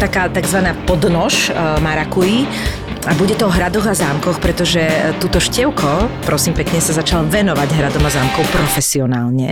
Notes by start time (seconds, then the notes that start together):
0.00 F1 F2 C3
0.20 F1 F2 C3
0.43 F1 F2 D3, snare, closed hi-hat
0.65 F1 F2 D3, kick
0.87 C2 C3 G3 C4 E4 G4 E5, kick, closed hi-hat
1.09 C2 C3 G3
1.31 C2 C3 A3, snare, closed hi-hat
1.54 C2 C3 A3
1.76 C2 C3 G3, kick, closed hi-hat
1.99 C2 C3 G3
2.21 G2 C3 A3, snare, closed hi-hat
2.43 C2 C3 A3
2.55 snare
2.65 G1 G2 D3 B3 D4 G4 D5, kick, closed hi-hat
2.88 G1 G2 D3
3.10 G1 G2 E3, snare, closed hi-hat
3.33 D2 G2 E3, snare
3.55 G1 G2 D3, kick, closed hi-hat
3.77 G1 G2 D3
4.00 G1 G2 E3, snare, closed hi-hat
4.22 G1 G2 E3
4.44 A#1 A#2 F3 A#3 D4 F4 D5, kick, closed hi-hat
4.67 A#1 A#2 F3
4.89 A#1 A#2 G3, snare, closed hi-hat
5.12 A#1 A#2 G3
5.33 A#1 A#2 F3, kick, closed hi-hat
5.56 A#1 A#2 F3
5.78 E1 A#2 G3, snare, closed hi-hat
6.00 F1 F2 C3 A3 C4 F4 C5, kick
6.23 F1 F2 C3, closed hi-hat
6.46 F1 F2 C3
6.56 kick
6.67 F1 F2 D3, snare, closed hi-hat
6.89 C2 F2 D3, snare
7.11 D2 D3 A3 D4 F#4 D5, kick, closed hi-hat
7.33 D2 D3 A3
7.56 D2 D3 B3, snare, closed hi-hat
7.69 A3 B3
7.75 D2 D3 B3 C4 D4, kick
7.80 E4 F4
7.86 G4 A4, snare
7.91 B4 C5
7.97 C2 C3 C4 E4 G4 D5 E5, kick, crash
8.01 G3 C4
8.22 C2 C3 G3 C4 G5, closed hi-hat
8.44 C2 C3 G3 C4 D5, snare, closed hi-hat
8.55 closed hi-hat
8.66 C2 C3 G3 C4 G5, closed hi-hat